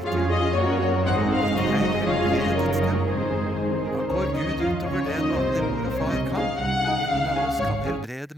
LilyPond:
<<
  \new Staff \with { instrumentName = "Violin section" } { \time 2/4 \key des \major \tempo 4 = 119 f''8 ees''8 des''8 des''8 | ges''8 f''8 ees''8 ees''8 | f''8 ees''8 des''8 ees''8 | c''4 r4 |
des''8 ees''8 f''8 des''8 | ees''8 c''8 bes'8 c''16 des''16 | r8 aes''8 r8 aes''8 | r8 aes''8 r8 aes''8 | }
  \new Staff \with { instrumentName = "Violin section" } { \time 2/4 \key des \major <f' des''>16 <aes' f''>16 <f' des''>16 <aes' f''>16 des''16 <bes' ges''>16 des''16 <bes' ges''>16 | c''16 <aes' ees''>16 c''16 <aes' ees''>16 <ges' c''>16 <aes' ees''>16 <ges' c''>16 <aes' ees''>16 | <f' des''>16 <aes' f''>16 <f' des''>16 <aes' f''>16 <des' bes'>16 <ges' des''>16 <des' bes'>16 <ges' des''>16 | <c' aes'>16 <ees' c''>16 <c' aes'>16 <ees' c''>16 <c' aes'>16 <ees' c''>16 <c' aes' bes'>16 <ees' c''>16 |
des''8 ees''8 f''8 des''8 | ees''8 c''8 bes'8 c''16 des''16 | ees''8 f''8 ges''4 | f''4 des''8 r8 | }
  \new Staff \with { instrumentName = "Viola section" } { \time 2/4 \key des \major <f' aes'>16 <des' f'>16 <f' aes'>16 <des' f'>16 <bes ges'>16 <des' bes'>16 <bes ges'>16 <des' bes'>16 | <c' ees'>16 <aes c'>16 <c' ees'>16 <aes c'>16 <ges ees'>16 <aes c'>16 <ges ees'>16 <aes c'>16 | <f des'>16 <aes f'>16 <f des'>16 <aes f'>16 <ges ees'>16 <ees des'>16 <ges ees'>16 <ees des'>16 | <aes ees'>16 <ees c'>16 <aes ees'>16 <ees c'>16 <aes ees'>16 <ees c'>16 <aes ees'>16 <ees c'>16 |
des'8 ees'8 f'8 des'8 | ees'8 c'8 bes8 c'16 des'16 | r8 <ees' aes'>8 r8 <ees' aes'>8 | r8 <des' aes'>8 r8 <des' aes'>8 | }
  \new Staff \with { instrumentName = "Cello section" } { \clef bass \time 2/4 \key des \major aes'4 ges'4 | ees'4 ges'4 | aes'4 bes'4 | aes'4. r8 |
des8 ees8 f8 des8 | ees8 c8 bes,8 c16 des16 | c4 c4 | des4 aes,4 | }
  \new Staff \with { instrumentName = "Double bass section" } { \clef bass \time 2/4 \key des \major f,4 ges,4 | aes,,4 ges,,4 | f,,4 ges,,4 | aes,,4. r8 |
des,8 ees,8 f,8 des,8 | ees,8 c,8 bes,,8 c,16 r16 | c,4 c,4 | des,4 aes,,4 | }
>>